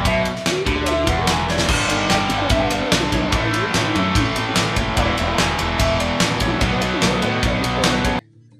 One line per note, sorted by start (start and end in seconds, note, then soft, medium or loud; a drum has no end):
0.05 0.25 B1 medium
0.05 0.26 B2 loud
0.05 0.46 E5 loud
0.05 kick loud
0.05 ride medium
0.25 ride medium
0.36 snare soft
0.46 snare loud
0.46 ride medium
0.66 1.05 D2 loud
0.66 1.07 D3 loud
0.66 kick medium
0.66 ride medium
0.86 1.08 E5 loud
0.86 ride medium
1.07 1.65 E1 loud
1.07 1.67 E2 medium
1.07 1.29 F#5 medium
1.07 kick loud
1.07 ride medium
1.27 1.50 G#5 loud
1.27 snare loud
1.27 ride medium
1.32 1.50 B4 medium
1.49 1.69 C#5 medium
1.49 1.69 D5 loud
1.49 snare medium
1.59 snare loud
1.68 1.84 G1 medium
1.68 1.88 G2 medium
1.68 1.89 D3 loud
1.68 1.89 G3 loud
1.68 1.89 B3 loud
1.68 1.89 D4 loud
1.68 1.91 D5 loud
1.68 kick loud
1.68 crash loud
1.89 2.05 G1 medium
1.89 2.07 G2 medium
1.89 2.08 D3 medium
1.89 2.07 G3 medium
1.89 2.08 B3 medium
1.89 2.08 D4 medium
1.89 2.09 F#5 loud
1.89 ride medium
2.09 2.26 G1 loud
2.09 2.28 G2 medium
2.09 2.28 D3 medium
2.09 2.28 G3 medium
2.09 2.29 B3 medium
2.09 2.29 D4 medium
2.09 2.48 G5 loud
2.09 snare medium
2.09 ride medium
2.29 2.46 G1 medium
2.29 2.48 G2 medium
2.29 2.48 D3 medium
2.29 2.49 G3 medium
2.29 2.49 B3 medium
2.29 2.50 D4 medium
2.29 ride medium
2.50 2.80 G1 medium
2.50 2.69 G2 medium
2.50 2.70 D3 medium
2.50 2.71 G3 medium
2.50 2.70 B3 loud
2.50 2.71 D4 loud
2.50 2.70 E5 loud
2.50 kick loud
2.50 ride loud
2.70 2.91 G2 medium
2.70 2.91 D3 medium
2.70 2.92 G3 medium
2.70 2.92 B3 medium
2.70 2.92 D4 medium
2.70 2.91 D5 loud
2.70 ride medium
2.92 3.07 B1 medium
2.92 3.11 G2 medium
2.92 3.12 D3 medium
2.92 3.12 G3 medium
2.92 3.13 B3 medium
2.92 3.13 D4 medium
2.92 3.11 D5 medium
2.92 snare loud
2.92 ride loud
3.12 3.27 B1 loud
3.12 3.32 G2 medium
3.12 3.32 D3 loud
3.12 3.32 G3 loud
3.12 3.33 B3 medium
3.12 3.33 D4 loud
3.12 3.51 C#5 medium
3.12 kick medium
3.12 ride medium
3.32 3.63 A1 medium
3.32 3.52 A2 medium
3.32 3.53 E3 medium
3.32 3.53 A3 loud
3.32 3.54 C#4 loud
3.32 3.54 E4 loud
3.32 kick loud
3.32 ride loud
3.54 3.73 A2 medium
3.54 3.74 E3 loud
3.54 3.74 A3 medium
3.54 3.74 C#4 medium
3.54 3.75 E4 loud
3.54 ride medium
3.74 3.89 A1 loud
3.74 3.93 A2 medium
3.74 3.94 E3 medium
3.74 3.94 A3 medium
3.74 3.94 C#4 medium
3.74 3.95 E4 loud
3.74 snare medium
3.74 ride medium
3.94 4.10 F#2 loud
3.94 4.13 A2 medium
3.94 4.14 E3 medium
3.94 4.14 A3 medium
3.94 4.14 C#4 medium
3.94 4.15 E4 loud
3.94 ride medium
4.15 4.30 A1 loud
4.15 4.34 A2 medium
4.15 4.35 E3 medium
4.15 4.35 A3 loud
4.15 4.36 C#4 loud
4.15 4.36 E4 loud
4.15 kick loud
4.15 ride loud
4.36 4.51 A1 medium
4.36 4.56 A2 medium
4.36 4.56 E3 medium
4.36 4.56 A3 medium
4.36 4.56 C#4 medium
4.36 4.56 E4 medium
4.36 ride medium
4.56 4.72 A1 medium
4.56 4.76 A2 medium
4.56 4.76 E3 medium
4.56 4.76 A3 medium
4.56 4.77 C#4 loud
4.56 4.77 E4 medium
4.56 4.78 B4 medium
4.56 snare loud
4.56 ride loud
4.76 4.92 F#1 medium
4.76 4.96 A2 loud
4.76 4.96 E3 medium
4.76 4.97 A3 loud
4.76 4.97 C#4 loud
4.76 4.97 E4 medium
4.76 4.83 C#5 loud
4.76 kick medium
4.76 ride medium
4.97 5.12 E1 loud
4.97 5.57 E2 medium
4.97 5.58 B2 medium
4.97 5.18 E3 loud
4.97 5.18 G#3 loud
4.97 5.19 B3 loud
4.97 5.19 E4 loud
4.97 5.36 D5 loud
4.97 kick loud
4.97 ride loud
5.18 5.33 E1 loud
5.18 5.38 E3 loud
5.18 5.38 G#3 medium
5.18 5.39 B3 loud
5.18 5.39 E4 loud
5.18 ride medium
5.38 5.54 E1 loud
5.38 5.58 E3 medium
5.38 5.59 G#3 medium
5.38 5.60 B3 medium
5.38 5.59 E4 loud
5.38 5.81 G#5 loud
5.38 snare loud
5.38 ride loud
5.59 5.75 E1 loud
5.59 6.62 E2 medium
5.59 6.59 B2 medium
5.59 5.78 E3 medium
5.59 5.79 G#3 medium
5.59 5.80 B3 medium
5.59 5.80 E4 loud
5.59 ride medium
5.78 6.09 E1 medium
5.78 5.98 E3 medium
5.78 5.98 G#3 loud
5.78 6.00 B3 medium
5.78 6.00 E4 loud
5.78 5.98 E5 loud
5.78 kick loud
5.78 ride loud
5.99 6.19 E3 medium
5.99 6.19 G#3 medium
5.99 6.20 B3 medium
5.99 6.20 E4 medium
5.99 6.41 D5 loud
5.99 ride medium
6.20 6.36 A1 medium
6.20 6.40 E3 loud
6.20 6.40 G#3 medium
6.20 6.41 B3 medium
6.20 6.41 E4 medium
6.20 snare loud
6.20 ride loud
6.40 6.56 A#1 medium
6.40 6.60 E3 medium
6.40 6.60 G#3 loud
6.40 6.62 B3 medium
6.40 6.61 E4 loud
6.40 6.79 C#5 medium
6.40 kick medium
6.40 ride medium
6.61 6.91 B1 medium
6.61 6.80 B2 medium
6.61 6.80 D#3 loud
6.61 6.81 F#3 medium
6.61 6.82 B3 loud
6.61 6.81 D#4 loud
6.61 kick loud
6.61 ride loud
6.81 7.00 B2 medium
6.81 7.01 D#3 medium
6.81 7.01 F#3 medium
6.81 7.02 B3 medium
6.81 7.02 D#4 medium
6.81 ride medium
7.02 7.18 B1 medium
7.02 7.20 B2 medium
7.02 7.21 D#3 medium
7.02 7.22 F#3 medium
7.02 7.23 B3 medium
7.02 7.23 D#4 medium
7.02 snare loud
7.02 ride medium
7.22 7.38 A2 loud
7.22 7.41 B2 medium
7.22 7.41 D#3 medium
7.22 7.42 F#3 medium
7.22 7.42 B3 medium
7.22 7.42 D#4 medium
7.22 ride medium
7.42 7.58 B1 loud
7.42 7.62 B2 loud
7.42 7.62 D#3 loud
7.42 7.62 F#3 loud
7.42 7.63 B3 medium
7.42 7.63 D#4 loud
7.42 kick loud
7.42 ride loud
7.63 7.79 B1 medium
7.63 7.83 B2 medium
7.63 7.83 D#3 medium
7.63 7.84 F#3 medium
7.63 7.84 B3 medium
7.63 7.85 D#4 medium
7.63 ride medium
7.84 7.99 B1 medium
7.84 8.04 B2 medium
7.84 8.04 D#3 medium
7.84 8.04 F#3 medium
7.84 8.05 B3 medium
7.84 8.05 D#4 medium
7.84 8.03 B4 medium
7.84 snare loud
7.84 ride loud
8.05 8.19 A1 medium
8.05 8.19 B2 medium
8.05 8.19 D#3 medium
8.05 8.19 F#3 loud
8.05 8.19 B3 medium
8.05 8.19 D#4 medium
8.05 8.19 C#5 medium
8.05 kick medium
8.05 ride medium